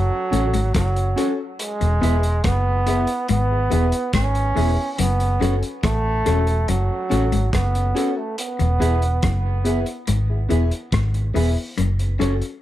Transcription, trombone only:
0.00 0.71 F#3 loud
0.76 1.29 F#3 medium
1.61 2.47 G#3 loud
2.46 3.30 B3 loud
3.30 4.11 B3 loud
4.15 4.93 C#4 loud
4.93 5.01 C#4 medium
4.99 5.57 B3 loud
5.84 6.70 A3 loud
6.69 7.53 F#3 loud
7.54 8.19 B3 medium
8.17 8.38 A3 medium
8.39 9.62 B3 medium

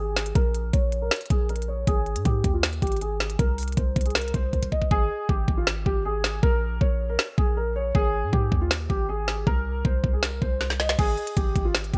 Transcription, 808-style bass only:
0.00 0.33 G#1 loud
0.35 0.72 A#1 loud
0.73 1.10 A#1 loud
1.30 1.85 A#1 loud
1.87 2.17 G#1 loud
2.16 2.25 G#2 loud
2.25 2.44 G#2 loud
2.44 2.81 D#2 loud
2.82 3.37 G#1 loud
3.39 3.76 C2 loud
3.77 3.95 C2 loud
3.96 4.33 C2 loud
4.34 4.52 C2 loud
4.53 4.71 C2 loud
4.91 5.09 G#1 loud
5.29 5.47 G#1 loud
5.48 5.84 G#1 loud
5.86 6.41 G#1 loud
6.43 6.79 A#1 loud
6.81 7.17 A#1 loud
7.38 7.93 A#1 loud
7.95 8.25 G#1 loud
8.23 8.32 G#2 loud
8.33 8.51 G#2 loud
8.52 8.88 D#2 loud
8.90 9.44 G#1 loud
9.47 9.83 C2 loud
9.85 10.03 C2 loud
10.04 10.40 C2 loud
10.42 10.96 C2 loud
10.99 11.17 G#1 loud
11.37 11.55 G#1 loud
11.56 11.92 G#1 loud
11.94 11.98 G#1 loud

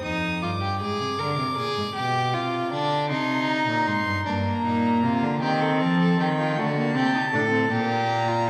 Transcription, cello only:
0.04 0.44 F2 medium
0.43 0.83 G2 medium
0.82 1.02 G#2 medium
1.01 1.20 C3 medium
1.20 1.39 D3 medium
1.39 1.58 C3 medium
1.58 1.66 A#2 medium
1.77 1.85 G#2 medium
1.96 2.35 B2 medium
2.34 2.74 C3 medium
2.72 3.12 D3 medium
3.11 3.68 C3 medium
3.68 3.89 A#2 medium
3.87 4.06 G#2 medium
4.06 4.14 G2 medium
4.25 4.62 G2 medium
4.64 5.04 A#2 medium
5.03 5.24 C3 medium
5.22 5.41 D3 medium
5.42 5.82 D#3 medium
5.81 6.18 F3 loud
6.19 6.59 D#3 medium
6.58 6.95 D3 medium
6.96 7.36 C3 medium
7.34 7.72 A2 loud
7.72 8.49 A#2 loud

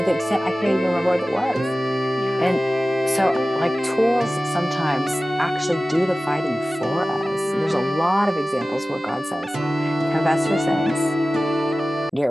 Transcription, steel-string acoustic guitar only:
0.00 1.55 A2 medium
0.00 2.46 E4 soft
0.00 1.41 A4 soft
0.66 3.34 C4 soft
1.56 4.21 C3 medium
2.46 5.06 E4 medium
3.35 4.29 C4 medium
4.21 7.71 D3 medium
5.07 6.90 F#4 medium
5.95 6.91 E4 soft
6.83 9.55 G3 medium
7.70 9.63 G4 soft
8.61 10.03 D4 soft
9.54 12.10 D3 medium
9.54 10.46 A4 medium
10.00 10.45 E4 medium
10.45 10.89 D4 medium
10.45 11.33 E4 medium
10.45 11.35 A4 medium
10.89 11.33 D4 medium
11.34 12.10 D4 medium
11.34 12.10 E4 medium
11.34 12.10 A4 medium

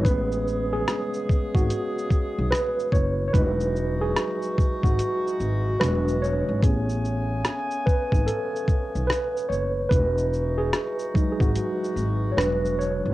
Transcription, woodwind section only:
0.02 3.16 C#3 medium
0.02 3.16 G#3 medium
0.02 3.16 B3 medium
0.02 3.16 G#4 medium
3.33 6.59 E3 medium
3.33 6.59 G#3 medium
3.33 5.78 D#4 medium
3.33 6.59 F#4 medium
5.78 6.61 D4 medium
6.62 9.74 C#3 medium
6.62 9.74 A3 medium
6.62 9.74 B3 medium
6.62 9.74 G#5 medium
9.91 13.13 E3 medium
9.91 13.13 G#3 medium
9.91 12.35 D#4 medium
9.91 13.13 F#4 medium
12.39 13.13 D4 medium

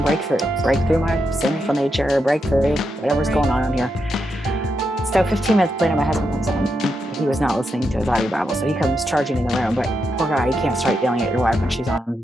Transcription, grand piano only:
0.00 0.75 G3 medium
0.00 0.76 A3 soft
0.00 0.43 F4 medium
0.00 0.09 G4 medium
0.00 3.46 A4 medium
0.00 1.09 E5 medium
0.00 0.42 F5 loud
0.00 0.07 G5 loud
0.00 3.45 A5 loud
0.07 0.39 G4 medium
0.07 0.42 G5 loud
0.42 1.05 F4 medium
0.42 1.11 F5 loud
0.75 1.72 G3 medium
0.75 1.72 A3 medium
0.75 1.73 G4 medium
1.09 2.40 E4 medium
1.09 2.39 E5 loud
2.44 2.74 G3 soft
2.44 2.74 A3 soft
2.44 2.74 E4 medium
3.11 3.43 D4 medium
3.11 3.42 D5 medium
3.44 4.42 F4 medium
3.44 4.48 F5 loud
4.45 4.92 A3 medium
4.45 4.93 A#3 medium
4.45 4.93 F4 medium
4.45 4.78 G4 medium
4.45 4.80 G5 loud
4.79 5.12 A4 medium
4.79 5.13 A5 loud
5.13 5.45 F4 medium
5.13 5.47 F5 loud
5.46 5.79 G4 medium
5.46 5.81 G5 loud
5.80 6.11 A3 medium
5.80 6.12 A#3 soft
5.80 6.15 F4 medium
5.80 6.49 F5 loud
6.15 7.12 A3 medium
6.15 7.12 A#3 soft
6.15 7.12 F4 medium
6.47 7.80 D4 medium
6.47 7.78 D5 medium
7.16 7.46 A3 medium
7.16 7.46 A#3 soft
7.16 7.46 F4 medium
8.50 8.59 D4 medium
8.50 8.58 D5 medium
8.85 9.82 F4 medium
8.85 9.88 F5 loud
9.86 10.32 G3 medium
9.86 10.32 A3 medium
9.86 10.32 E4 medium
9.86 10.12 G4 medium
9.86 10.14 G5 loud
10.13 10.18 G#5 medium
10.20 10.51 A4 loud
10.20 10.54 A5 loud
10.53 10.84 F4 medium
10.53 10.84 F5 medium
10.87 11.18 G4 medium
10.87 11.21 G5 loud
11.20 11.84 F4 medium
11.20 11.89 F5 loud
11.88 11.98 E4 medium
11.88 11.98 E5 medium

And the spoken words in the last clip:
break through, break through my sinful right. nature, break through right. whatever's right. going on here. So 15 minutes later, my husband comes home. He was not listening to his audio Bible. So he comes charging in the room. But poor guy, you can't start yelling at your wife when she's on